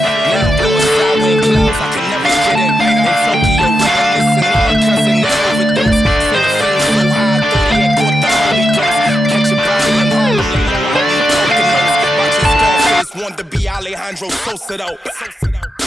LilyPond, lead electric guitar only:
\new Staff \with { instrumentName = "Lead electric guitar" } { \time 4/4 \key d \minor \tempo 4 = 110 e''8 d''8 a'2 r4 | f''8 a''8 f''4 g''8 a''8 f''4 | f''8 e''4 d''4 d''4 c''8 | d''8 d''4. f''8 g''8 f''8 e''8 |
f''8 d''8 d''2 r4 | d''4 f''8 f''8 d''8. a''8. f''8 | }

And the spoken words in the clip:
Now I'm blowing sour in clubs I could never get in. In Tokyo, reminiscing on my cousin that overdose. Seen a fiend so high, I thought he had caught the Holy Ghost. Catch a body in Harlem, lay low out in the Poconos. Watching Scarface, want to be Alejandro Sosa though.